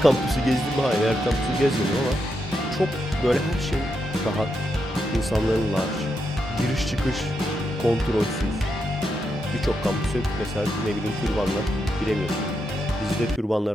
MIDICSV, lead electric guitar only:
0, 0, Header, 1, 2, 480
1, 0, Start_track
1, 0, Key_signature, -2, "minor"
1, 0, Tempo, 403226
1, 605, Time_signature, 4, 2, 24, 8
1, 5406, Tempo, 407056
1, 15805, End_track
2, 0, Start_track
2, 0, Title_t, "Lead electric guitar"
2, 0, Program_c, 0, 29
2, 0, Note_on_c, 0, 82, 102
2, 123, Note_on_c, 0, 79, 106
2, 131, Note_off_c, 0, 82, 0
2, 347, Note_off_c, 0, 79, 0
2, 367, Note_on_c, 0, 77, 94
2, 592, Note_off_c, 0, 77, 0
2, 597, Note_on_c, 0, 78, 90
2, 1990, Note_off_c, 0, 78, 0
2, 3016, Note_on_c, 0, 77, 98
2, 3241, Note_off_c, 0, 77, 0
2, 3263, Note_on_c, 0, 72, 78
2, 3485, Note_off_c, 0, 72, 0
2, 3504, Note_on_c, 0, 70, 94
2, 3726, Note_off_c, 0, 70, 0
2, 3743, Note_on_c, 0, 77, 81
2, 3966, Note_off_c, 0, 77, 0
2, 3984, Note_on_c, 0, 72, 91
2, 4207, Note_off_c, 0, 72, 0
2, 4221, Note_on_c, 0, 70, 80
2, 4446, Note_off_c, 0, 70, 0
2, 4460, Note_on_c, 0, 77, 82
2, 4686, Note_off_c, 0, 77, 0
2, 4707, Note_on_c, 0, 72, 73
2, 4930, Note_off_c, 0, 72, 0
2, 4939, Note_on_c, 0, 70, 78
2, 5166, Note_off_c, 0, 70, 0
2, 5168, Note_on_c, 0, 77, 87
2, 5401, Note_off_c, 0, 77, 0
2, 5415, Note_on_c, 0, 72, 89
2, 5644, Note_off_c, 0, 72, 0
2, 5665, Note_on_c, 0, 70, 82
2, 5888, Note_off_c, 0, 70, 0
2, 5913, Note_on_c, 0, 72, 91
2, 7295, Note_off_c, 0, 72, 0
2, 7579, Note_on_c, 0, 77, 100
2, 7805, Note_off_c, 0, 77, 0
2, 7824, Note_on_c, 0, 74, 96
2, 8282, Note_off_c, 0, 74, 0
2, 8311, Note_on_c, 0, 72, 87
2, 8532, Note_off_c, 0, 72, 0
2, 8550, Note_on_c, 0, 70, 80
2, 8772, Note_off_c, 0, 70, 0
2, 8785, Note_on_c, 0, 70, 89
2, 9711, Note_off_c, 0, 70, 0
2, 10239, Note_on_c, 0, 77, 98
2, 10746, Note_off_c, 0, 77, 0
2, 10746, Note_on_c, 0, 75, 98
2, 10927, Note_off_c, 0, 75, 0
2, 10948, Note_on_c, 0, 74, 83
2, 11175, Note_off_c, 0, 74, 0
2, 11203, Note_on_c, 0, 72, 86
2, 11424, Note_off_c, 0, 72, 0
2, 11428, Note_on_c, 0, 74, 78
2, 11656, Note_off_c, 0, 74, 0
2, 11674, Note_on_c, 0, 67, 100
2, 12133, Note_off_c, 0, 67, 0
2, 13114, Note_on_c, 0, 67, 90
2, 13340, Note_off_c, 0, 67, 0
2, 13348, Note_on_c, 0, 70, 91
2, 13577, Note_off_c, 0, 70, 0
2, 13596, Note_on_c, 0, 67, 93
2, 14053, Note_off_c, 0, 67, 0
2, 14080, Note_on_c, 0, 70, 89
2, 14302, Note_off_c, 0, 70, 0
2, 14316, Note_on_c, 0, 72, 78
2, 14540, Note_off_c, 0, 72, 0
2, 14546, Note_on_c, 0, 74, 93
2, 15005, Note_off_c, 0, 74, 0
2, 15027, Note_on_c, 0, 74, 103
2, 15805, Note_off_c, 0, 74, 0
2, 15805, End_track
0, 0, End_of_file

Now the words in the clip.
kampüsü gezdim mi? Hayır her kampüsü gezmedim ama çok böyle her şeyin rahat, insanların large, giriş çıkış kontrolsüz. Birçok kampüse mesela ne bileyim türbanla giremiyorsun. Bizde türbanla